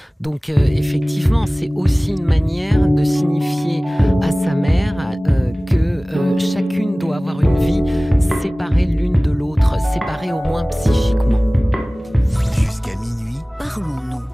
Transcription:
0.56 1.68 D3 medium
0.56 1.68 D4 medium
0.56 1.69 F#4 medium
0.56 1.69 C#5 medium
0.56 1.69 E5 medium
0.56 kick loud
0.56 closed hi-hat medium
1.02 closed hi-hat medium
1.26 kick medium
1.26 closed hi-hat soft
1.43 closed hi-hat medium
1.86 kick medium
1.86 closed hi-hat medium
2.11 closed hi-hat soft
2.28 kick medium
2.28 closed hi-hat medium
2.71 3.53 D3 medium
2.71 3.53 D4 medium
2.71 3.53 F#4 medium
2.71 3.54 C#5 medium
2.71 3.16 F#5 medium
2.71 kick medium
2.71 closed hi-hat medium
2.98 closed hi-hat soft
3.15 3.39 G#5 medium
3.15 3.39 C#6 medium
3.15 closed hi-hat medium
3.41 3.81 F#5 soft
3.41 3.81 B5 medium
3.58 closed hi-hat medium
3.83 4.02 E5 soft
3.83 4.24 A5 medium
3.83 closed hi-hat soft
3.99 5.11 F#3 medium
3.99 5.11 C#4 medium
3.99 5.12 G#4 medium
3.99 5.12 A4 medium
3.99 kick loud
3.99 closed hi-hat medium
4.04 5.13 E5 medium
4.44 closed hi-hat medium
4.68 kick medium
4.68 closed hi-hat soft
4.86 closed hi-hat medium
5.28 kick medium
5.28 closed hi-hat medium
5.54 closed hi-hat soft
5.71 kick medium
5.71 closed hi-hat medium
6.14 6.96 F#3 medium
6.14 6.96 C#4 medium
6.14 6.96 G#4 medium
6.14 6.97 A4 medium
6.14 6.97 C#5 medium
6.14 closed hi-hat medium
6.41 closed hi-hat soft
6.59 closed hi-hat medium
7.01 closed hi-hat medium
7.27 closed hi-hat soft
7.43 8.01 E1 medium
7.43 8.54 E3 medium
7.43 8.54 D4 medium
7.43 8.55 F#4 medium
7.43 8.55 A4 medium
7.43 8.56 E5 medium
7.43 kick loud
7.43 closed hi-hat medium
7.88 closed hi-hat medium
8.12 8.27 F#1 medium
8.12 kick medium
8.12 closed hi-hat soft
8.30 cross-stick medium
8.30 closed hi-hat medium
8.72 9.09 G#1 loud
8.72 kick medium
8.72 closed hi-hat medium
8.98 closed hi-hat soft
9.14 kick medium
9.14 closed hi-hat medium
9.57 9.94 G#1 medium
9.57 9.83 E5 medium
9.57 9.82 A5 medium
9.57 kick medium
9.57 closed hi-hat medium
9.84 10.00 C#5 medium
9.84 10.00 F#5 medium
9.84 closed hi-hat soft
10.01 10.26 D5 medium
10.01 10.25 G#5 medium
10.01 cross-stick loud
10.01 closed hi-hat medium
10.28 10.43 C#5 medium
10.28 10.43 F#5 medium
10.45 10.80 E1 medium
10.45 10.68 B4 soft
10.45 10.68 E5 medium
10.45 closed hi-hat medium
10.70 11.10 A4 soft
10.70 11.10 D5 medium
10.70 closed hi-hat soft
10.85 11.44 A1 medium
10.85 11.96 A3 medium
10.85 11.97 E4 medium
10.85 11.97 G#4 medium
10.85 11.98 B4 medium
10.85 11.98 C#5 medium
10.85 kick loud
10.85 closed hi-hat medium
11.12 closed hi-hat soft
11.31 closed hi-hat medium
11.54 11.69 B1 medium
11.54 kick medium
11.54 closed hi-hat soft
11.72 cross-stick loud
11.72 closed hi-hat medium
12.00 closed hi-hat soft
12.15 12.51 B1 medium
12.15 kick medium
12.15 closed hi-hat medium
12.41 closed hi-hat soft
12.58 12.66 A1 medium
12.58 kick medium
12.58 closed hi-hat medium

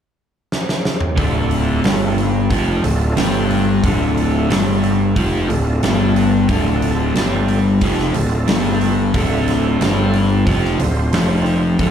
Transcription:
0.52 snare medium
0.69 snare medium
0.85 snare medium
1.00 mid tom medium
1.17 1.80 D1 medium
1.17 1.83 D2 loud
1.17 1.83 D3 loud
1.17 2.28 A3 medium
1.17 2.28 D4 medium
1.17 2.29 F4 medium
1.17 2.29 A4 medium
1.17 kick loud
1.17 open hi-hat medium
1.51 open hi-hat medium
1.84 2.47 G1 medium
1.84 2.50 G2 medium
1.84 2.50 G3 medium
1.84 snare loud
1.84 open hi-hat medium
2.18 open hi-hat soft
2.50 2.82 F1 medium
2.50 2.83 F2 medium
2.50 2.83 F3 loud
2.50 kick medium
2.50 open hi-hat medium
2.83 3.15 D1 medium
2.83 3.10 D2 medium
2.83 3.67 A3 medium
2.83 3.66 D4 medium
2.83 3.67 F4 medium
2.83 3.67 A4 medium
2.83 open hi-hat medium
3.17 3.80 G1 loud
3.17 3.83 G2 medium
3.17 3.83 G3 loud
3.17 snare loud
3.17 open hi-hat medium
3.50 open hi-hat medium
3.83 4.46 D1 medium
3.83 4.49 D2 loud
3.83 4.49 D3 loud
3.83 4.94 A3 medium
3.83 4.94 D4 medium
3.83 4.94 F4 medium
3.83 4.94 A4 medium
3.83 kick loud
3.83 open hi-hat medium
4.17 open hi-hat medium
4.50 5.13 G1 medium
4.50 5.15 G2 medium
4.50 5.16 G3 medium
4.50 snare loud
4.50 open hi-hat medium
4.83 open hi-hat soft
5.16 5.47 F1 medium
5.16 5.48 F2 medium
5.16 5.49 F3 loud
5.16 kick loud
5.16 open hi-hat medium
5.48 5.81 D1 medium
5.48 5.76 D2 medium
5.48 6.32 A3 medium
5.48 6.32 D4 medium
5.48 6.31 F4 medium
5.48 6.32 A4 medium
5.48 open hi-hat medium
5.83 6.45 G1 loud
5.83 6.48 G2 medium
5.83 6.49 G3 loud
5.83 snare loud
5.83 open hi-hat medium
6.16 open hi-hat medium
6.47 7.11 D1 medium
6.47 7.15 D2 loud
6.47 7.15 D3 loud
6.47 7.59 A3 medium
6.47 7.59 D4 medium
6.47 7.59 F4 medium
6.47 7.59 A4 medium
6.47 kick loud
6.47 open hi-hat medium
6.82 open hi-hat medium
7.15 7.77 G1 loud
7.15 7.81 G2 medium
7.15 7.81 G3 medium
7.15 snare loud
7.15 open hi-hat medium
7.48 open hi-hat soft
7.81 8.13 F1 medium
7.81 8.14 F2 medium
7.81 8.14 F3 loud
7.81 kick medium
7.81 open hi-hat medium
7.99 snare soft
8.14 8.46 D1 medium
8.14 8.42 D2 medium
8.14 8.97 A3 medium
8.14 8.98 D4 medium
8.14 8.98 F4 medium
8.14 8.98 A4 medium
8.14 open hi-hat medium
8.48 9.11 G1 medium
8.48 9.13 G2 medium
8.48 9.14 G3 loud
8.48 snare loud
8.48 open hi-hat medium
8.81 open hi-hat medium
9.14 9.77 D1 medium
9.14 9.80 D2 medium
9.14 9.80 D3 loud
9.14 10.24 A3 medium
9.14 10.25 D4 medium
9.14 10.24 F4 medium
9.14 10.25 A4 medium
9.14 kick loud
9.14 open hi-hat medium
9.48 snare soft
9.48 open hi-hat medium
9.80 10.43 G1 medium
9.80 10.46 G2 medium
9.80 10.46 G3 loud
9.80 snare loud
9.80 open hi-hat medium
10.13 open hi-hat medium
10.46 10.78 F1 medium
10.46 10.79 F2 medium
10.46 10.79 F3 loud
10.46 kick loud
10.46 open hi-hat medium
10.65 snare soft
10.79 11.11 D1 medium
10.79 11.07 D2 medium
10.79 11.62 A3 medium
10.79 11.63 D4 medium
10.79 11.63 F4 medium
10.79 11.63 C5 medium
10.79 open hi-hat medium
11.13 11.76 F1 medium
11.13 11.79 F2 medium
11.13 11.79 F3 loud
11.13 snare loud
11.13 open hi-hat medium
11.46 open hi-hat medium
11.79 11.91 D1 medium
11.79 11.91 D2 medium
11.79 11.91 D3 medium
11.79 11.91 A3 medium
11.79 11.91 D4 medium
11.79 11.91 F4 medium
11.79 11.91 A4 medium
11.79 kick loud
11.79 open hi-hat medium

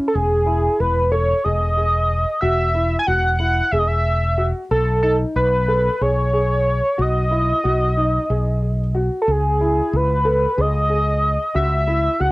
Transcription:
0.08 0.16 A4 medium
0.15 0.68 E1 medium
0.15 0.81 G#4 medium
0.46 0.94 E4 medium
0.80 1.33 E1 medium
0.80 1.11 B4 medium
1.12 1.36 A4 medium
1.12 1.45 C#5 medium
1.44 2.24 E1 medium
1.44 1.69 G#4 medium
1.44 2.40 D#5 medium
1.77 2.25 G#4 medium
2.41 2.95 E1 medium
2.41 2.66 F#4 medium
2.41 2.96 E5 medium
2.74 2.99 E4 medium
2.99 3.08 G#5 medium
3.07 3.61 E1 medium
3.07 3.31 F#4 medium
3.07 3.38 F#5 loud
3.39 3.64 E4 medium
3.39 3.73 F#5 medium
3.71 4.52 E1 medium
3.71 4.21 G#4 medium
3.71 3.80 E5 medium
3.79 3.89 D#5 medium
3.87 4.47 E5 loud
4.38 4.62 F#4 medium
4.71 5.24 B1 medium
4.71 5.01 A4 medium
5.03 5.51 D#4 medium
5.03 5.17 A4 medium
5.36 5.89 B1 medium
5.36 6.03 B4 medium
5.68 5.92 A4 medium
6.01 6.80 B1 medium
6.01 6.25 G#4 medium
6.01 7.03 C#5 medium
6.33 6.81 G#4 medium
6.98 7.52 B1 medium
6.98 7.22 F#4 medium
6.98 8.96 D#5 medium
7.31 7.55 E4 medium
7.64 8.17 B1 medium
7.64 7.88 F#4 medium
7.97 8.21 D#4 medium
8.30 9.09 B1 medium
8.30 8.78 G#4 medium
8.95 9.19 F#4 medium
9.22 9.33 A4 medium
9.28 9.80 C#2 medium
9.28 9.98 G#4 medium
9.61 10.08 E4 medium
9.93 10.46 C#2 medium
9.93 10.62 B4 medium
10.25 10.49 A4 medium
10.58 11.37 C#2 medium
10.58 10.81 G#4 medium
10.58 11.55 D#5 loud
10.90 11.37 G#4 medium
11.55 12.08 C#2 medium
11.55 11.79 F#4 medium
11.55 12.22 E5 loud
11.87 12.11 E4 medium
12.20 12.31 C#2 medium
12.20 12.31 F#4 medium
12.20 12.31 F#5 loud

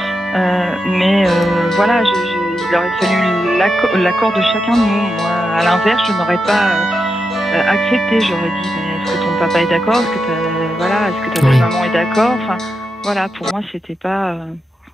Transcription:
0.00 2.98 G2 medium
0.00 2.99 G2 soft
0.00 1.23 B3 soft
0.00 1.24 D4 soft
0.00 1.25 G4 soft
0.00 0.41 D5 medium
0.00 1.26 B5 medium
0.42 1.30 C#5 medium
1.25 2.96 B3 soft
1.25 2.97 D4 soft
1.25 2.98 G4 soft
1.25 2.62 B4 medium
1.25 tambourine soft
1.30 3.00 B5 medium
1.71 tambourine soft
2.14 tambourine soft
2.58 3.02 A4 medium
2.58 tambourine soft
2.98 6.44 A2 soft
2.98 4.70 C#3 soft
2.98 4.69 A3 soft
2.98 4.70 E4 soft
2.98 3.87 C#6 medium
2.98 tambourine medium
3.02 6.44 A2 medium
3.02 3.45 E5 medium
3.45 3.91 D5 medium
3.89 4.31 C#5 medium
3.89 4.74 C#6 medium
4.32 4.74 E5 medium
4.71 5.57 A3 soft
4.71 5.58 C#4 soft
4.71 5.58 E4 medium
4.71 5.60 C#5 medium
4.71 5.60 C#6 medium
4.71 tambourine soft
5.19 tambourine medium
5.58 6.44 A3 soft
5.58 6.44 C#4 soft
5.58 6.45 E4 soft
5.58 6.19 C#6 medium
5.58 tambourine soft
5.63 6.47 A4 medium
6.05 tambourine soft
6.45 9.97 G2 medium
6.45 9.91 G2 medium
6.45 7.29 B3 soft
6.45 7.30 D4 soft
6.45 7.31 G4 soft
6.45 6.93 F#5 loud
6.45 7.30 B5 medium
6.45 tambourine medium
6.92 7.34 E5 medium
7.30 9.01 B3 soft
7.30 9.02 D4 soft
7.30 9.03 G4 soft
7.35 8.19 D5 medium
7.35 9.04 B5 medium
8.20 9.09 C#5 medium
8.20 tambourine soft
8.64 tambourine soft
9.05 9.91 B3 soft
9.05 9.92 D4 soft
9.05 9.92 G4 soft
9.05 9.94 B4 medium
9.05 9.93 B5 medium
9.05 tambourine soft
9.50 tambourine soft
9.91 13.23 A2 soft
9.91 13.27 A2 medium
9.91 10.78 A3 soft
9.91 10.79 C#4 soft
9.91 10.80 E4 soft
9.91 10.86 B4 medium
9.91 tambourine medium
9.95 10.82 C#6 medium
10.79 13.41 A3 soft
10.79 13.42 C#4 soft
10.79 13.43 E4 soft
10.83 13.04 A4 medium
10.83 13.11 C#6 medium
11.71 tambourine soft
12.15 tambourine soft
12.60 tambourine soft
13.04 tambourine soft
13.43 13.51 A2 medium
13.43 13.51 C#3 soft
13.43 13.51 A3 medium
13.43 13.51 C#4 medium
13.43 13.51 E4 soft
13.47 tambourine medium

